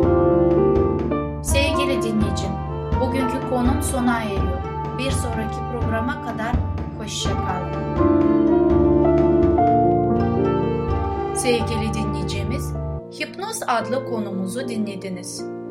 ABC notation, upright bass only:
X:1
M:6/8
L:1/8
Q:3/8=83
K:none
V:1 name="Upright bass" clef=bass
D,,3 D,,3 | D,,3 D,,3 | D,,3 D,,3 | D,,3 D,,3 |
D,,3 D,,3 | D,,3 D,,3 | D,,3 D,,3 | D,,3 D,,3 |
D,,3 D,,3 |]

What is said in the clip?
Sevgili dinleyicim, bugünkü konum sona eriyor. Bir sonraki programa kadar hoşçakalın. Sevgili dinleyicimiz, Hipnoz adlı konumuzu dinlediniz.